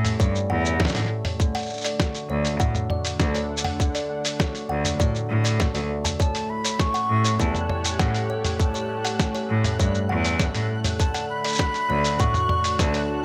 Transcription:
Already playing: A2 E3 G3 A3 C#4 G4 A4 C#5
0.05 mid tom, open hi-hat, shaker
0.20 G2 G3 C#5, kick, shaker
0.35 shaker
0.49 E2 C#4 F#5
0.65 shaker
0.80 A4 C#5, kick, snare
0.85 snare, shaker
0.90 snare
0.95 A2, snare, open hi-hat, shaker
1.00 snare
1.05 snare
1.10 A3
1.25 C#5, mid tom, open hi-hat
1.40 D3, kick, shaker
1.55 F#5, open hi-hat, shaker
1.59 shaker
1.62 shaker
1.66 A3, shaker
1.70 shaker
1.74 shaker
1.77 shaker
1.81 open hi-hat, shaker
1.85 D5, shaker
2.00 F#4, kick, snare, shaker
2.15 open hi-hat, shaker
2.30 D2 A4 C#5
2.45 open hi-hat, shaker
2.50 F#5
2.59 A2 F#3 F#5, kick, shaker
2.66 D4
2.75 mid tom, shaker
2.90 F#4 D5, mid tom
3.05 open hi-hat, shaker
3.20 D2 A4, kick, snare, shaker
3.35 C#5, open hi-hat, shaker
3.50 A3
3.57 shaker
3.64 F#5, mid tom, open hi-hat
3.80 D3, kick, shaker
3.95 D5, open hi-hat, shaker
4.10 A3
4.25 open hi-hat, shaker
4.39 F#4 C#5, kick, snare, shaker
4.55 open hi-hat, shaker
4.69 D2 G4 F#5
4.85 A4, mid tom, open hi-hat, shaker
5.00 A2 F#3 D5, kick, shaker
5.15 shaker
5.29 A2 F#4
5.44 D5, open hi-hat, shaker
5.60 A4, kick, snare, shaker
5.74 D2 D5, open hi-hat, shaker
5.90 A3
6.05 A5, mid tom, open hi-hat, shaker
6.19 A2 C#5 A5 F#6, kick, shaker
6.35 open hi-hat, shaker
6.50 A3 B5
6.65 C#5, open hi-hat, shaker
6.79 C#4 C#6, kick, snare, shaker
6.93 G4 F#5, open hi-hat, shaker
6.97 C#5
7.10 A2 A4
7.24 C#5, open hi-hat, shaker
7.40 E2 G3 A5, kick, shaker
7.55 mid tom, shaker
7.69 C#4 C#5, mid tom
7.84 open hi-hat, shaker
7.99 A2 A4 F#5, kick, snare, shaker
8.15 open hi-hat, shaker
8.29 A3 C#5 G5
8.45 mid tom, open hi-hat, shaker
8.59 A2 A5, kick, shaker
8.74 C#5, shaker
8.90 A3
9.05 F#5, open hi-hat, shaker
9.19 C#4, kick, snare, shaker
9.35 C#5, open hi-hat, shaker
9.49 A2 A4
9.64 mid tom, open hi-hat, shaker
9.79 G2 G3 C#5, kick, shaker
9.95 shaker
10.09 E2 C#4 F#5
10.25 open hi-hat, shaker
10.39 A4 C#5, kick, snare, shaker
10.55 A2, open hi-hat, shaker
10.69 A3
10.84 C#5, mid tom, open hi-hat, shaker
11.00 D3 A5, kick, shaker
11.14 F#5, open hi-hat, shaker
11.30 A3 B5
11.44 D5, open hi-hat, shaker
11.47 shaker
11.50 shaker
11.52 shaker
11.55 shaker
11.57 snare, shaker
11.60 F#4, kick, shaker
11.74 open hi-hat, shaker
11.81 D4
11.86 D2 F#4 A4 C#5
12.04 open hi-hat, shaker
12.19 A2 F#3 F#5 C#6, kick, shaker
12.34 mid tom, shaker
12.49 F#4 D5, mid tom
12.64 open hi-hat, shaker
12.79 D2 A4 A5, kick, snare, shaker
12.94 C#5, open hi-hat, shaker
13.09 A3

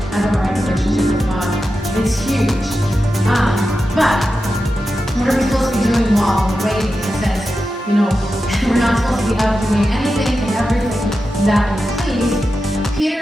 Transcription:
Already playing: F4
0.01 G1 G3 D4, closed hi-hat
0.12 G2 G3 D4, open hi-hat
0.23 G1 G3, closed hi-hat
0.34 C4 D4, kick, closed hi-hat
0.45 F1 G3, closed hi-hat
0.55 G1 C4, open hi-hat
0.66 G1 A3, closed hi-hat
0.77 G4, kick, closed hi-hat
0.88 A1, closed hi-hat
0.98 A1 G3, open hi-hat
1.09 A1 G3, closed hi-hat
1.20 G3 G4, kick, closed hi-hat, shaker
1.31 G1 G3, closed hi-hat
1.42 G1 G3 D4, open hi-hat, shaker
1.52 G1 G3 F4, shaker
1.63 G3, kick, clap, closed hi-hat, shaker
1.74 F1 G3 D4, closed hi-hat
1.85 F1 G3 F4, open hi-hat, shaker
1.96 F1 G3, closed hi-hat, shaker
2.06 D4 G4, kick, closed hi-hat, shaker
2.17 G1 G3, closed hi-hat, shaker
2.28 G1 F4, open hi-hat, shaker
2.39 G1 D4, closed hi-hat, shaker
2.49 G3, kick, clap, closed hi-hat, shaker
2.60 G1, closed hi-hat
2.71 G1 D4, open hi-hat, shaker
2.82 G1 G3, closed hi-hat, shaker
2.92 A#4, kick, closed hi-hat, shaker
3.04 G1 D4, closed hi-hat
3.14 G2 G3 D4, open hi-hat, shaker
3.25 G1 A4, closed hi-hat, shaker
3.36 D4, kick, clap, closed hi-hat, shaker
3.47 G1 G3 D4, closed hi-hat
3.57 G2 A4, open hi-hat, shaker
3.68 G1 D4, closed hi-hat, shaker
3.79 G3 A#4, kick, closed hi-hat, shaker
3.90 F1 D4, closed hi-hat, shaker
4.00 G1 D4 A4, open hi-hat, shaker
4.11 G1 G3, closed hi-hat, shaker
4.22 kick, clap, closed hi-hat, shaker
4.33 A#1 D4, closed hi-hat
4.44 A#1 G3, open hi-hat, shaker
4.54 A#1, closed hi-hat, shaker
4.65 D4 A#4, kick, closed hi-hat, shaker
4.76 G1 G3 D4, closed hi-hat
4.87 G1 D4, open hi-hat, shaker
4.97 G1 D4 A4, closed hi-hat, shaker
5.09 G3 D4, kick, clap, closed hi-hat, shaker
5.19 F1 D4, closed hi-hat
5.30 F1 D4 A4, open hi-hat, shaker
5.41 F1 G3 D4, closed hi-hat, shaker
5.51 A#4, kick, closed hi-hat, shaker
5.62 G1 D4, closed hi-hat, shaker
5.73 G1 G3 A4, open hi-hat, shaker
5.84 G1, closed hi-hat, shaker
5.95 D4, kick, clap, closed hi-hat, shaker
6.06 G1 G3, closed hi-hat
6.16 G1, open hi-hat, shaker
6.27 G1 D4, closed hi-hat, shaker
6.38 G3 A4, kick, closed hi-hat, shaker
6.49 G1 D4, closed hi-hat, shaker
6.60 G2 D4, open hi-hat, shaker
6.70 G1 G3 G4, closed hi-hat, shaker
6.80 D4, kick, clap, closed hi-hat, shaker
6.92 G1 D4, closed hi-hat, shaker
7.03 G2 G3 G4, open hi-hat, shaker
7.14 G1 D4, closed hi-hat, shaker
7.24 D4 A4, kick, closed hi-hat, shaker
7.35 F1 G3 D4, closed hi-hat, shaker
7.46 G1 C5, open hi-hat, shaker
7.57 G1 G4, closed hi-hat, shaker
8.11 G3 D4 G4, kick, closed hi-hat, crash, sub drop
8.21 G1 G3
8.32 G1 G3 D4, open hi-hat
8.43 G1 G3 F4, closed hi-hat
8.54 G3, kick, clap, closed hi-hat
8.65 F1 G3 D4, closed hi-hat
8.75 F1 G3 F4, open hi-hat
8.86 F1 G3, closed hi-hat
8.97 D4 G4, kick, closed hi-hat
9.08 G1 G3, closed hi-hat
9.19 G1 F4, open hi-hat
9.29 G1 D4, closed hi-hat
9.40 G3, kick, clap, closed hi-hat
9.51 G1
9.62 G1 D4, open hi-hat
9.73 G1 G3, closed hi-hat
9.83 A#4, kick, closed hi-hat
9.94 G1 D4
10.05 G2 G3 D4, open hi-hat
10.16 G1 A4, closed hi-hat
10.27 D4, kick, clap, closed hi-hat
10.37 G1 G3 D4, closed hi-hat
10.48 G2 A4, open hi-hat
10.59 G1 D4, closed hi-hat
10.70 G3 A#4, kick, closed hi-hat
10.81 F1 D4, closed hi-hat
10.91 G1 D4 A4, open hi-hat
11.02 G1 G3, closed hi-hat
11.13 kick, clap, closed hi-hat
11.24 A1 D4
11.35 A1 G3, open hi-hat
11.45 A1, closed hi-hat
11.56 D4 A4, kick, closed hi-hat
11.67 G1 G3 D4
11.78 G1 D4, open hi-hat
11.88 G1 D4 G4, closed hi-hat
11.99 G3 D4, kick, clap, closed hi-hat
12.10 F1 D4, closed hi-hat
12.21 F1 D4 G4, open hi-hat
12.32 F1 G3 D4, closed hi-hat
12.42 A4, kick, closed hi-hat
12.53 G1 D4, closed hi-hat
12.64 G1 G3 G4, open hi-hat
12.75 G1, closed hi-hat
12.86 D4, kick, clap, closed hi-hat
12.96 G1 G3

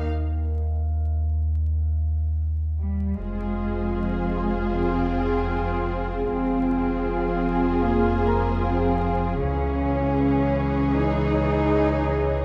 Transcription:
Already playing: F5 F6
0.05 D#2
2.80 G3
3.17 F1 F2 G#3 F4 G#4 C5 F5 G#5
4.37 C6
4.75 C4
6.29 F1 F2 C4 F4 G#4 C5 F5 G#5
7.86 A#3
8.27 A#4 A#5
8.64 C4
9.42 C#2 E3 C#4 G#4 C#5 G#5
10.98 D#4

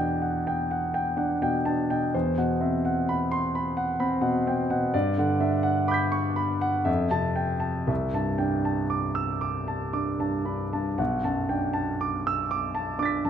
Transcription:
Already playing: E2 B2 D4 D5 F#5 G5
0.22 F#5
0.47 G5
0.71 F#5
0.94 G5
1.17 D4 F#5
1.42 B2 G5
1.65 D4 A5
1.90 B2 G5
2.14 E2 C5
2.38 B2 F#5
2.61 C4 E5
2.85 F#5
3.09 B5
3.31 C6
3.55 B5
3.77 F#5
4.00 C4 B5
4.21 B2 F#5
4.47 C4 G5
4.70 B2 F#5
4.94 G2 D5
5.18 D3 F#5
5.40 D4 E5
5.63 F#5
5.88 B5 D6 G6
5.94 B6
6.12 C#6
6.36 B5
6.61 F#5
6.85 F2 E5
7.11 C3 A5
7.36 G5
7.60 A5
7.87 C2 E5
8.13 G2 A5
8.38 D4 G5
8.65 A5
8.90 D6
9.15 E6
9.41 D6
9.68 A5
9.93 D4 D6
10.19 G2 A5
10.45 D4 B5
10.73 G2 A5
10.98 B1 F#5
11.24 F#2 A5
11.49 D4 G5
11.73 A5
12.01 D6
12.27 E6
12.51 D6
12.75 A5
12.99 D4 D6 A6
13.05 B6
13.24 F#2 A5

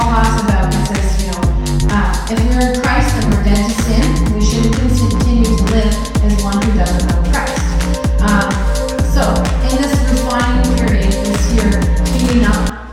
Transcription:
Already playing: A#5
0.01 G1, kick, snare, clap, closed hi-hat, cabasa
0.14 snare
0.24 clap, closed hi-hat, open hi-hat, cabasa
0.38 closed hi-hat, cabasa
0.48 kick, closed hi-hat, cabasa
0.62 G1, cabasa
0.71 snare, closed hi-hat, open hi-hat, cabasa
0.85 closed hi-hat, cabasa
0.95 kick, snare, clap, closed hi-hat, open hi-hat, cabasa
1.08 snare
1.19 closed hi-hat, open hi-hat, cabasa
1.33 closed hi-hat, cabasa
1.43 G1, kick, closed hi-hat, cabasa
1.56 G1
1.66 closed hi-hat, open hi-hat, cabasa
1.80 G1, closed hi-hat, cabasa
1.90 kick, snare, clap, closed hi-hat, cabasa
1.99 C6
2.04 snare
2.13 closed hi-hat, open hi-hat, cabasa
2.27 closed hi-hat, cabasa
2.37 kick, closed hi-hat, cabasa
2.50 snare, cabasa
2.61 closed hi-hat, open hi-hat, cabasa
2.74 closed hi-hat, cabasa
2.84 kick, snare, clap, closed hi-hat, cabasa
2.98 G2
3.08 closed hi-hat, open hi-hat, cabasa
3.22 G1, closed hi-hat, cabasa
3.32 kick, closed hi-hat, cabasa
3.46 snare
3.55 closed hi-hat, open hi-hat, cabasa
3.69 snare, open hi-hat, cabasa
3.78 G1, kick, snare, clap, closed hi-hat, cabasa
3.92 snare
4.03 clap, closed hi-hat, open hi-hat, cabasa
4.16 A1, closed hi-hat, cabasa
4.26 kick, closed hi-hat, cabasa
4.41 cabasa
4.50 G1, snare, closed hi-hat, open hi-hat, cabasa
4.63 closed hi-hat, cabasa
4.73 G2, kick, snare, clap, closed hi-hat, cabasa
4.87 G2, snare
4.97 closed hi-hat, open hi-hat, cabasa
5.11 A#1, closed hi-hat, cabasa
5.20 A#1 C4 A#4 D5, kick, closed hi-hat, cabasa
5.34 A#1
5.44 C5, closed hi-hat, open hi-hat, cabasa
5.58 A#1, closed hi-hat, cabasa
5.68 A#5, kick, snare, clap, closed hi-hat, cabasa
5.81 snare
5.91 closed hi-hat, open hi-hat, cabasa
6.05 closed hi-hat, cabasa
6.15 kick, closed hi-hat, cabasa
6.29 snare, cabasa
6.38 closed hi-hat, open hi-hat, cabasa
6.52 closed hi-hat, cabasa
6.62 kick, snare, clap, closed hi-hat, cabasa
6.76 A#1
6.86 closed hi-hat, open hi-hat, cabasa
7.00 A#1, closed hi-hat, cabasa
7.09 kick, closed hi-hat, cabasa
7.23 snare
7.33 closed hi-hat, open hi-hat, cabasa
7.47 snare, open hi-hat, cabasa
7.57 A#1, kick, snare, clap, closed hi-hat, cabasa
7.70 snare
7.81 clap, closed hi-hat, open hi-hat, cabasa
7.94 closed hi-hat, cabasa
8.04 kick, closed hi-hat, cabasa
8.18 A#1, cabasa
8.28 snare, closed hi-hat, open hi-hat, cabasa
8.41 closed hi-hat, cabasa
8.51 kick, snare, clap, closed hi-hat, open hi-hat, cabasa
8.66 snare
8.75 closed hi-hat, open hi-hat, cabasa
8.89 closed hi-hat, cabasa
8.99 A#1, kick, closed hi-hat, cabasa
9.12 A#1
9.22 closed hi-hat, open hi-hat, cabasa
9.36 A#1, closed hi-hat, cabasa
9.46 kick, snare, clap, closed hi-hat, cabasa
9.60 snare
9.70 closed hi-hat, open hi-hat, cabasa
9.83 closed hi-hat, cabasa
9.93 kick, closed hi-hat, cabasa
10.06 snare, cabasa
10.17 closed hi-hat, open hi-hat, cabasa
10.30 closed hi-hat, cabasa
10.40 kick, snare, clap, closed hi-hat, cabasa
10.54 A#1
10.64 closed hi-hat, open hi-hat, cabasa
10.78 A#1, closed hi-hat, cabasa
10.88 kick, closed hi-hat, cabasa
11.01 snare, cabasa
11.11 closed hi-hat, open hi-hat, cabasa
11.24 snare, open hi-hat, cabasa
11.35 A#1, kick, snare, clap, closed hi-hat, cabasa
11.49 snare, cabasa
11.59 clap, closed hi-hat, open hi-hat, cabasa
11.72 A#1, closed hi-hat, cabasa
11.82 kick, closed hi-hat, cabasa
11.96 A#1, cabasa
12.05 snare, closed hi-hat, open hi-hat, cabasa
12.13 snare, closed hi-hat
12.19 snare, closed hi-hat, cabasa
12.24 snare, closed hi-hat
12.29 A#1, kick, clap, closed hi-hat, cabasa
12.42 snare, closed hi-hat, cabasa
12.53 snare, open hi-hat, cabasa

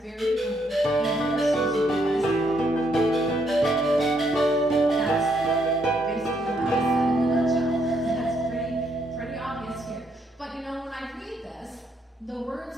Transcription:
0.19 A4
0.36 B4
0.70 D5
0.84 D3 A4 D5 F#5
1.04 E5
1.19 D4 A4 D5 F#5
1.36 D5 F#5
1.53 F#4 A4 B4 D5 F#5
1.73 A4
1.88 D4 G4 A4 D5 F#5
2.06 D5 F#5
2.23 E3 E4 G4 B4 E5 G5
2.58 B3 E4 B4 E5 G5
2.76 E4 B4 G5
2.93 E3 E4 G4 A4 B4 E5 G5
3.12 B4
3.28 B3 E4 B4 E5 G5
3.46 E4 B4 D5 G5
3.62 D3 A4 D5 E5 F#5
3.77 E5
3.82 D5
3.98 D4 A4 D5 F#5
4.17 D5 E5 F#5
4.33 F#4 A4 D5 F#5
4.70 D4 A4 D5 F#5
4.89 D5 E5 F#5
5.06 E3 E4 G4 B4 E5 G5
5.44 E4 G4 B4 E5 G5
5.65 E4 B4 G5
5.84 E4 G4 B4 E5 G5
6.25 E4 G4 B4 E5 G5
6.47 E4 B4 G5
6.57 E2
6.62 B2 E3
6.66 B3 E4 G4 E5
6.71 G4 B4 G5
6.77 B4

